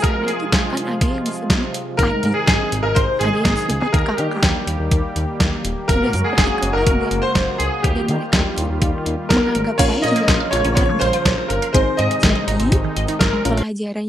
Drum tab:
CC |----------------|----------------|----------------|----------------|
HH |x-x-x-x-x-x-x-x-|x-x-x-x-x-x-x-x-|x-x-x-x-x-x-x-x-|x-x-x-x-x-x-x-x-|
SD |----o-------o---|----o-------o---|----o-------o---|----o-------o---|
BD |o---o---o---o---|o---o---o---o---|o---o---o---o---|o---o---o---o---|

CC |----------------|x---------------|----------------|
HH |x-x-x-x-x-x-x-x-|x-xxx-xxx-xxx-xx|x-xxx-xxx-xxx-xx|
SD |----o-------o---|----o-------o---|----o-------o---|
BD |o---o---o---o---|o---o---o---o---|o---o---o---o---|